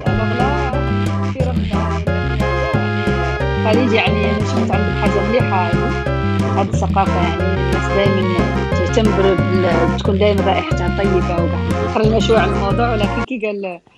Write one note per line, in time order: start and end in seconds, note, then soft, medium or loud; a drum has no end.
0.06 0.33 G#2 medium
0.06 0.69 F4 medium
0.06 0.69 G#4 medium
0.06 cowbell medium
0.06 high conga soft
0.06 low conga medium
0.06 long guiro medium
0.39 0.66 C2 medium
0.39 0.63 C4 medium
0.39 0.63 F4 medium
0.39 0.64 G#4 medium
0.39 cowbell medium
0.39 high conga medium
0.39 low conga medium
0.39 low timbale medium
0.39 short guiro medium
0.57 short guiro medium
0.73 0.86 C2 loud
0.73 1.05 E4 medium
0.73 1.05 G4 medium
0.73 cowbell medium
0.73 high conga soft
0.73 long guiro medium
0.90 1.30 G2 loud
1.06 1.30 C4 medium
1.06 1.30 E4 medium
1.06 1.30 G4 medium
1.06 cowbell medium
1.06 high conga medium
1.06 short guiro medium
1.23 short guiro medium
1.40 1.67 E2 medium
1.40 cowbell medium
1.40 high conga soft
1.40 low conga medium
1.40 long guiro medium
1.56 high conga medium
1.73 2.00 E2 medium
1.73 1.97 C4 medium
1.73 1.97 E4 medium
1.73 1.97 G4 loud
1.73 cowbell medium
1.73 high conga medium
1.73 low timbale medium
1.73 short guiro medium
1.90 short guiro medium
2.07 2.20 F2 medium
2.07 2.28 F4 medium
2.07 2.28 G#4 loud
2.07 cowbell medium
2.07 high conga soft
2.07 low conga medium
2.07 long guiro medium
2.23 2.63 C2 loud
2.29 2.35 F4 medium
2.29 2.34 G#4 medium
2.39 2.63 C4 medium
2.39 2.63 F4 medium
2.39 2.64 G#4 medium
2.39 2.72 G#4 medium
2.39 2.75 C5 loud
2.39 cowbell medium
2.39 high conga medium
2.39 short guiro medium
2.57 short guiro medium
2.73 3.00 G#2 loud
2.73 3.37 F4 medium
2.73 3.42 G#4 loud
2.73 cowbell medium
2.73 high conga soft
2.73 low conga medium
2.73 long guiro medium
3.06 3.33 C2 medium
3.06 3.30 C4 medium
3.06 3.30 F4 medium
3.06 3.30 G#4 medium
3.06 cowbell medium
3.06 high conga medium
3.06 low conga medium
3.06 short guiro medium
3.23 short guiro medium
3.40 3.53 C2 loud
3.40 3.72 G4 medium
3.40 3.71 A#4 loud
3.40 cowbell medium
3.40 high conga soft
3.40 long guiro medium
3.57 3.97 G2 loud
3.73 3.96 C4 medium
3.73 3.97 E4 medium
3.73 3.97 G4 medium
3.73 3.80 G4 medium
3.73 3.81 A#4 medium
3.73 cowbell medium
3.73 high conga medium
3.73 high timbale medium
3.73 short guiro medium
3.80 3.87 G#4 medium
3.87 4.05 G4 medium
3.87 4.07 A#4 medium
3.87 short guiro medium
4.07 4.33 E2 medium
4.07 4.38 G4 medium
4.07 4.38 C5 medium
4.07 cowbell medium
4.07 high conga soft
4.07 low conga medium
4.07 low timbale medium
4.07 long guiro medium
4.23 low timbale medium
4.40 4.66 G2 medium
4.40 4.63 C4 medium
4.40 4.63 E4 medium
4.40 4.63 G4 medium
4.40 cowbell medium
4.40 high conga medium
4.40 low conga medium
4.40 short guiro medium
4.57 low timbale medium
4.57 short guiro medium
4.73 4.87 F2 medium
4.73 4.94 F4 medium
4.73 4.93 G#4 loud
4.73 cowbell medium
4.73 high conga soft
4.73 low conga medium
4.73 long guiro medium
4.90 5.30 C2 loud
4.94 5.06 F4 medium
4.94 5.06 G#4 medium
5.05 5.30 C4 medium
5.05 5.30 F4 medium
5.05 5.27 G#4 medium
5.05 5.30 G#4 medium
5.05 5.26 C5 medium
5.05 cowbell medium
5.05 high conga medium
5.05 short guiro medium
5.23 short guiro medium
5.28 5.37 G#4 medium
5.28 5.38 C5 loud
5.39 5.66 G#2 medium
5.39 6.03 F4 medium
5.39 6.08 G#4 loud
5.39 cowbell medium
5.39 high conga soft
5.39 low conga medium
5.39 long guiro medium
5.73 6.00 C2 medium
5.73 5.96 C4 medium
5.73 5.97 F4 medium
5.73 5.97 G#4 medium
5.73 cowbell medium
5.73 high conga medium
5.73 low conga medium
5.73 short guiro medium
5.90 high conga medium
5.90 short guiro medium
6.06 6.19 C2 loud
6.06 6.38 E4 medium
6.06 6.37 G4 medium
6.06 cowbell loud
6.06 high conga soft
6.06 long guiro medium
6.23 6.63 G2 loud
6.39 6.63 C4 medium
6.39 6.63 E4 medium
6.39 6.63 G4 medium
6.39 cowbell medium
6.39 high conga medium
6.39 short guiro medium
6.56 short guiro medium
6.73 7.00 E2 medium
6.73 cowbell medium
6.73 high conga soft
6.73 low conga medium
6.73 long guiro medium
6.90 high conga medium
7.06 7.33 E2 medium
7.06 7.29 C4 medium
7.06 7.22 C4 medium
7.06 7.29 E4 medium
7.06 7.23 E4 medium
7.06 7.30 A#4 medium
7.06 cowbell medium
7.06 high conga medium
7.06 short guiro medium
7.22 7.39 E4 medium
7.22 7.38 G4 medium
7.22 high conga medium
7.22 short guiro medium
7.39 7.53 F2 loud
7.39 7.55 F4 medium
7.39 7.55 G#4 medium
7.39 cowbell medium
7.39 high conga soft
7.39 long guiro medium
7.56 7.96 C2 loud
7.56 7.72 G4 medium
7.56 7.73 A#4 medium
7.72 7.96 C4 medium
7.72 7.96 F4 medium
7.72 7.88 F4 medium
7.72 7.89 G#4 loud
7.72 7.96 G#4 medium
7.72 cowbell medium
7.72 high conga medium
7.72 short guiro medium
7.89 8.05 G#4 medium
7.89 8.04 C5 loud
7.89 short guiro medium
8.06 8.32 G#2 medium
8.06 8.21 G#4 medium
8.06 8.21 C5 loud
8.06 cowbell medium
8.06 high conga soft
8.06 low conga medium
8.06 long guiro medium
8.22 8.38 A#4 medium
8.22 8.40 C#5 medium
8.22 high conga medium
8.38 8.66 C2 medium
8.38 8.62 C4 medium
8.38 8.62 F4 medium
8.38 8.54 G#4 medium
8.38 8.62 G#4 medium
8.38 8.54 C5 loud
8.38 cowbell medium
8.38 high conga medium
8.38 low conga medium
8.38 low timbale medium
8.38 short guiro medium
8.55 8.71 G4 medium
8.55 8.71 A#4 medium
8.55 high conga medium
8.55 short guiro medium
8.72 8.85 F2 loud
8.72 8.88 G#4 medium
8.72 8.89 C5 loud
8.72 cowbell medium
8.72 high conga soft
8.72 low conga medium
8.72 long guiro medium
8.88 9.28 C2 medium
8.88 8.97 F4 medium
8.88 8.96 G#4 medium
9.05 9.29 C4 medium
9.05 9.21 C4 medium
9.05 9.21 E4 medium
9.05 9.29 F4 medium
9.05 9.29 A#4 medium
9.05 cowbell medium
9.05 high conga loud
9.05 short guiro medium
9.22 9.85 C#4 medium
9.22 9.84 F4 medium
9.22 short guiro medium
9.38 9.65 G#2 medium
9.38 cowbell medium
9.38 high conga soft
9.38 low conga medium
9.38 long guiro medium
9.55 high conga medium
9.71 9.99 C2 medium
9.71 9.95 C4 medium
9.71 9.95 F4 medium
9.71 9.95 A#4 loud
9.71 cowbell medium
9.71 high conga medium
9.71 low timbale medium
9.71 short guiro medium
9.88 high conga medium
9.88 short guiro medium
10.05 10.58 F2 medium
10.05 cowbell medium
10.05 high conga soft
10.05 low conga medium
10.05 long guiro medium
10.38 10.61 C4 medium
10.38 10.54 C4 medium
10.38 10.61 F4 medium
10.38 10.62 G#4 medium
10.38 cowbell medium
10.38 high conga medium
10.38 short guiro medium
10.55 10.71 D#4 medium
10.55 short guiro medium
10.67 10.69 E4 medium
10.71 10.98 C2 medium
10.71 11.20 F4 loud
10.71 cowbell medium
10.71 high conga soft
10.71 low conga medium
10.71 long guiro medium
10.88 high conga medium
11.04 11.31 C2 medium
11.04 11.28 C4 medium
11.04 11.28 F4 medium
11.04 11.28 G#4 medium
11.04 cowbell medium
11.04 high conga medium
11.04 short guiro medium
11.21 11.38 D#4 medium
11.21 high conga medium
11.21 short guiro medium
11.38 11.91 F2 medium
11.38 11.54 C4 medium
11.38 cowbell medium
11.38 high conga soft
11.38 low conga medium
11.38 long guiro medium
11.55 11.71 A#3 medium
11.70 11.87 C4 loud
11.70 11.94 C4 medium
11.70 11.94 F4 medium
11.70 11.94 G#4 medium
11.70 cowbell medium
11.70 high conga medium
11.70 short guiro medium
11.87 short guiro medium
12.04 12.31 C2 medium
12.04 cowbell medium
12.04 high conga soft
12.04 low conga medium
12.04 long guiro medium
12.20 12.37 F4 medium
12.20 high conga medium
12.33 12.35 D4 medium
12.33 high conga medium
12.38 12.64 C2 medium
12.38 12.61 C4 medium
12.38 12.54 D#4 loud
12.38 12.61 F4 medium
12.38 12.61 G#4 medium
12.38 cowbell medium
12.38 low timbale medium
12.38 short guiro medium
12.54 12.71 A#3 medium
12.54 short guiro medium
12.70 13.24 A#1 loud
12.70 12.87 D#4 medium
12.70 cowbell medium
12.70 high conga soft
12.70 low conga medium
12.70 long guiro medium
12.87 13.19 F4 medium
13.03 13.25 C#4 medium
13.03 13.25 F4 medium
13.03 13.25 A#4 medium
13.03 cowbell medium
13.03 high conga medium
13.03 short guiro medium
13.20 13.25 C#4 medium
13.20 13.25 F4 medium
13.20 short guiro medium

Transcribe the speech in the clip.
alors là في رمضان ولا في هذا يعني الخليج يعني أنا شفت عندهم حاجة مليحة هذه. هذه الثقافة يعني الناس دائما تهتم تكون دائما رائحتها طيبة وكاع. خرجنا شوي على الموضوع ولكن كي قال